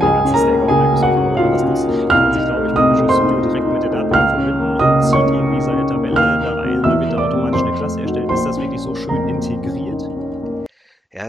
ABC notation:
X:1
M:3/4
L:1/8
Q:1/4=88
K:Bbm
V:1 name="Upright piano"
[Aa] [Bb] [Aa] [Gg] [Ff]2 | [ff']2 [ee'] [cc']3 | [ff']2 [ee'] [dd']3 | [ff']2 [=e=e'] [=d=d'] [cc']2 |
[cc']2 [Bb]3 z |]
V:2 name="Upright piano"
(3D,, D B, (3D, B, D (3E D B, | (3C,, E =A, (3C, A, E (3F E A, | (3D,, D B, (3D, B, D (3E D B, | (3E,, B, [CG] (3=E,, B, [C=G] (3F,, =A, [_E_G] |
(3B,,, D B, (3F,, B, D (3E D B, |]